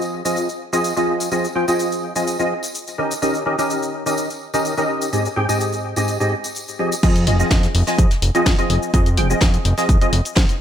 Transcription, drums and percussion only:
0.02 tambourine, shaker
0.25 tambourine, shaker
0.36 tambourine, shaker
0.49 tambourine, shaker
0.73 tambourine, shaker
0.84 tambourine, shaker
0.97 tambourine, shaker
1.20 tambourine, shaker
1.31 tambourine, shaker
1.44 tambourine, shaker
1.68 tambourine, shaker
1.79 tambourine, shaker
1.92 tambourine, shaker
2.16 tambourine, shaker
2.27 tambourine, shaker
2.40 tambourine, shaker
2.63 tambourine, shaker
2.75 tambourine, shaker
2.87 tambourine, shaker
3.11 tambourine, shaker
3.22 tambourine, shaker
3.33 tambourine, shaker
3.59 tambourine, shaker
3.70 tambourine, shaker
3.83 tambourine, shaker
4.06 tambourine, shaker
4.17 tambourine, shaker
4.30 tambourine, shaker
4.54 tambourine, shaker
4.65 tambourine, shaker
4.77 tambourine, shaker
5.01 tambourine, shaker
5.13 tambourine, shaker
5.25 tambourine, shaker
5.49 tambourine, shaker
5.61 tambourine, shaker
5.72 tambourine, shaker
5.96 tambourine, shaker
6.08 tambourine, shaker
6.20 tambourine, shaker
6.44 tambourine, shaker
6.55 tambourine, shaker
6.68 tambourine, shaker
6.92 tambourine, shaker
7.03 kick, closed hi-hat, crash, shaker
7.16 closed hi-hat, shaker
7.27 closed hi-hat, open hi-hat
7.40 shaker
7.50 kick, snare, closed hi-hat, shaker
7.63 snare, closed hi-hat, shaker
7.74 open hi-hat
7.87 snare, closed hi-hat, shaker
7.98 kick, closed hi-hat, shaker
8.11 snare, closed hi-hat, shaker
8.22 closed hi-hat, open hi-hat
8.35 closed hi-hat, shaker
8.46 kick, snare, closed hi-hat, shaker
8.58 closed hi-hat, shaker
8.70 closed hi-hat, open hi-hat
8.83 shaker
8.94 kick, closed hi-hat, shaker
9.06 closed hi-hat, shaker
9.17 closed hi-hat, open hi-hat
9.30 shaker
9.41 kick, snare, closed hi-hat, shaker
9.54 closed hi-hat, shaker
9.65 closed hi-hat, open hi-hat
9.78 snare, closed hi-hat, shaker
9.89 kick, closed hi-hat, shaker
10.01 closed hi-hat, shaker
10.13 closed hi-hat, open hi-hat
10.25 closed hi-hat, shaker
10.35 kick, snare, closed hi-hat, shaker
10.37 snare
10.49 closed hi-hat, shaker

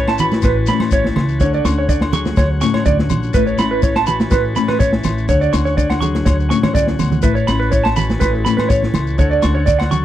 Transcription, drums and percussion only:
0.07 snare, low agogo, shekere
0.18 low conga, shekere
0.31 snare, high conga, shekere
0.42 kick, snare, low agogo, shekere
0.66 snare, shekere
0.80 snare, high conga, low agogo
0.91 kick, shekere
1.04 snare, high conga
1.16 snare, low conga, low agogo
1.29 shekere
1.40 kick, shekere
1.53 shekere
1.65 snare, high conga, low agogo, shekere
1.89 kick, shekere
2.01 snare, low agogo
2.13 low conga, shekere
2.25 snare, high conga, shekere
2.37 kick, snare, low agogo, shekere
2.61 snare, shekere
2.74 snare, high conga, low agogo
2.86 kick, shekere
2.99 snare, high conga
3.10 low conga, low agogo, shekere
3.23 shekere
3.34 kick, shekere
3.47 shekere
3.58 snare, high conga, low agogo, shekere
3.82 kick, shekere
3.95 snare, low agogo, shekere
4.06 low conga, shekere
4.20 snare, high conga, shekere
4.31 kick, snare, low agogo, shekere
4.56 snare, shekere
4.68 snare, high conga, low agogo
4.80 kick, shekere
4.92 snare, high conga
5.04 snare, low conga, low agogo, shekere
5.18 shekere
5.29 kick, shekere
5.42 shekere
5.53 snare, low agogo, shekere
5.66 snare, shekere
5.78 kick, shekere
5.90 snare, low agogo, shekere
6.02 low conga, shekere
6.15 snare, high conga, shekere
6.26 kick, snare, low agogo, shekere
6.40 shekere
6.50 snare, shekere
6.63 snare, high conga, low conga, low agogo, shekere
6.75 kick, shekere
6.87 snare, high conga, shekere
6.99 low conga, low agogo, shekere
7.12 low conga, shekere
7.22 kick, shekere
7.36 shekere
7.48 snare, high conga, low agogo, shekere
7.61 snare
7.72 kick, shekere
7.85 snare, low agogo, shekere
7.96 low conga, shekere
8.09 snare, high conga, shekere
8.21 kick, snare, low agogo, shekere
8.46 snare, shekere
8.58 snare, high conga, low agogo
8.70 kick, shekere
8.83 snare, high conga
8.94 snare, low conga, low agogo, shekere
9.07 shekere
9.19 kick, shekere
9.31 shekere
9.42 snare, high conga, low agogo, shekere
9.67 kick, shekere
9.80 snare, low agogo, shekere
9.92 low conga, shekere

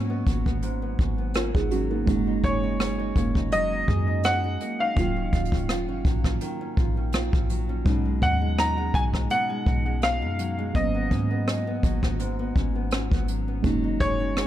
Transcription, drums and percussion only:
0.27 kick, closed hi-hat
0.46 kick
0.62 closed hi-hat
0.99 kick
1.34 cross-stick, closed hi-hat
1.55 kick
1.71 closed hi-hat
2.07 kick, closed hi-hat
2.44 kick, closed hi-hat
2.80 cross-stick, closed hi-hat
3.16 kick, closed hi-hat
3.35 kick
3.52 closed hi-hat
3.88 kick
4.23 cross-stick, closed hi-hat
4.60 closed hi-hat
4.97 kick, closed hi-hat
5.33 kick, closed hi-hat
5.45 closed hi-hat
5.52 kick
5.57 closed hi-hat
5.69 cross-stick, closed hi-hat
6.05 kick, closed hi-hat
6.24 kick, cross-stick
6.41 closed hi-hat
6.77 kick
7.13 cross-stick, closed hi-hat
7.33 kick
7.50 closed hi-hat
7.86 kick, closed hi-hat
8.22 kick, closed hi-hat
8.59 cross-stick, closed hi-hat
8.94 kick, closed hi-hat
9.14 kick, cross-stick
9.30 closed hi-hat
9.66 kick
10.02 cross-stick, closed hi-hat
10.39 closed hi-hat
10.75 kick, closed hi-hat
11.11 kick, closed hi-hat
11.48 cross-stick, closed hi-hat
11.83 kick, closed hi-hat
12.03 kick, cross-stick
12.20 closed hi-hat
12.56 kick
12.91 cross-stick, closed hi-hat
13.12 kick
13.28 closed hi-hat
13.64 kick, closed hi-hat
14.00 kick, closed hi-hat
14.37 cross-stick, closed hi-hat

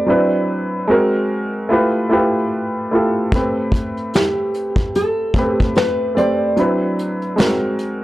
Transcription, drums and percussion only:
3.32 kick, closed hi-hat
3.72 kick, closed hi-hat
3.97 closed hi-hat
4.14 snare, closed hi-hat
4.54 closed hi-hat
4.76 kick, closed hi-hat
4.95 closed hi-hat
5.34 kick, closed hi-hat
5.60 kick
5.75 snare, closed hi-hat
6.18 closed hi-hat
6.57 closed hi-hat
6.99 closed hi-hat
7.22 closed hi-hat
7.38 snare, closed hi-hat
7.79 closed hi-hat

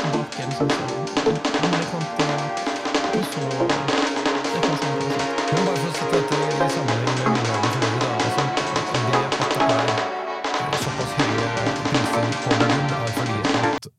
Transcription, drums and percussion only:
0.04 snare
0.13 ride, tambourine
0.32 ride, tambourine
0.42 closed hi-hat
0.51 ride, tambourine
0.60 kick
0.70 snare, ride, tambourine
0.79 kick
0.88 kick, ride, tambourine
1.07 ride, tambourine
1.17 snare, closed hi-hat, ride
1.26 snare, tambourine
1.35 ride
1.44 snare, ride, tambourine
1.54 snare, ride
1.63 snare, ride, tambourine
1.73 snare, ride
1.82 kick, ride, tambourine
2.01 kick, ride, tambourine
2.20 snare, ride, tambourine
2.29 snare
2.38 ride, tambourine
2.57 kick, ride, tambourine
2.67 snare, closed hi-hat
2.76 ride, tambourine
2.85 snare
2.94 snare, ride, tambourine
3.04 snare
3.13 ride, tambourine
3.23 snare
3.32 ride, tambourine
3.42 closed hi-hat
3.51 ride, tambourine
3.60 kick
3.70 snare, ride, tambourine
3.79 kick
3.88 snare, ride, tambourine
3.93 snare, ride
3.98 snare, ride
4.02 snare, ride
4.07 ride, tambourine
4.16 snare, closed hi-hat
4.26 snare, ride, tambourine
4.35 snare
4.44 snare, ride, tambourine
4.54 snare
4.63 snare, ride, tambourine
4.73 snare
4.82 snare, ride, tambourine
5.01 ride, tambourine
5.10 snare
5.19 snare, ride, tambourine
5.38 snare, ride, tambourine
5.48 ride
5.57 snare, ride, tambourine
5.66 closed hi-hat
5.76 ride, tambourine
5.94 snare, ride, tambourine
6.13 snare, ride, tambourine
6.32 snare, ride, tambourine
6.42 closed hi-hat
6.51 ride, tambourine
6.70 snare, ride, tambourine
6.88 snare, ride, tambourine
7.07 snare, ride, tambourine
7.17 closed hi-hat, ride
7.26 tambourine
7.35 snare, ride
7.45 snare, ride, tambourine
7.54 snare, ride
7.63 snare, ride, tambourine
7.73 ride
7.82 snare, ride, tambourine
8.01 snare, ride, tambourine
8.20 snare, ride, tambourine
8.38 snare, ride, tambourine
8.57 snare, ride, tambourine
8.67 closed hi-hat
8.76 snare, ride, tambourine
8.85 snare
8.94 snare, ride, tambourine
9.13 snare, ride, tambourine
9.32 snare, ride, tambourine
9.42 snare, closed hi-hat
9.51 snare, ride, tambourine
9.60 snare
9.69 snare, ride, tambourine
9.79 snare
9.88 snare, ride, tambourine
9.98 snare
10.44 snare
10.54 snare
10.73 snare
10.82 kick, crash, ride, tambourine
11.01 kick, ride, tambourine
11.19 snare, ride, tambourine
11.29 snare
11.38 snare, ride, tambourine
11.57 kick, ride, tambourine
11.66 snare, closed hi-hat
11.76 ride, tambourine
11.85 snare
11.94 snare, ride, tambourine
12.04 snare
12.13 ride, tambourine
12.23 snare
12.32 ride, tambourine
12.42 closed hi-hat
12.51 snare, ride, tambourine
12.60 snare, ride
12.69 snare, ride, tambourine
12.79 kick
12.89 ride, tambourine
13.07 ride, tambourine
13.17 snare, closed hi-hat
13.26 ride, tambourine
13.35 kick
13.44 snare, ride, tambourine
13.49 snare, ride
13.54 snare, ride
13.63 ride, tambourine
13.73 snare

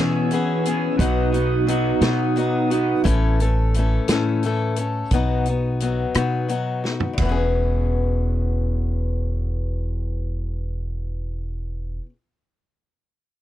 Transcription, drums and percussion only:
0.31 closed hi-hat
0.65 closed hi-hat
0.99 kick, closed hi-hat
1.34 closed hi-hat
1.68 closed hi-hat
2.01 snare, closed hi-hat
2.37 closed hi-hat
2.71 closed hi-hat
3.05 kick, closed hi-hat
3.40 closed hi-hat
3.74 closed hi-hat
4.08 snare, closed hi-hat
4.43 closed hi-hat
4.76 closed hi-hat
5.11 kick, closed hi-hat
5.45 closed hi-hat
5.80 closed hi-hat
6.14 cross-stick, closed hi-hat
6.49 closed hi-hat
6.85 snare
7.00 floor tom
7.18 kick, ride

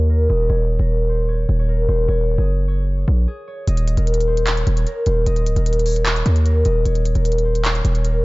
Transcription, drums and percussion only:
3.68 closed hi-hat
3.77 closed hi-hat
3.88 closed hi-hat
3.97 closed hi-hat
4.07 closed hi-hat
4.14 closed hi-hat
4.21 closed hi-hat
4.37 closed hi-hat
4.47 clap, closed hi-hat
4.57 closed hi-hat
4.67 closed hi-hat
4.77 closed hi-hat
4.87 closed hi-hat
5.06 closed hi-hat
5.26 closed hi-hat
5.36 closed hi-hat
5.46 closed hi-hat
5.56 closed hi-hat
5.66 closed hi-hat
5.73 closed hi-hat
5.79 closed hi-hat
5.86 open hi-hat
5.96 closed hi-hat
6.06 clap, closed hi-hat
6.16 closed hi-hat
6.26 closed hi-hat
6.36 closed hi-hat
6.46 closed hi-hat
6.65 closed hi-hat
6.86 closed hi-hat
6.95 closed hi-hat
7.05 closed hi-hat
7.15 closed hi-hat
7.25 closed hi-hat
7.32 closed hi-hat
7.38 closed hi-hat
7.55 closed hi-hat
7.65 clap, closed hi-hat
7.75 closed hi-hat
7.85 closed hi-hat
7.95 closed hi-hat
8.05 closed hi-hat

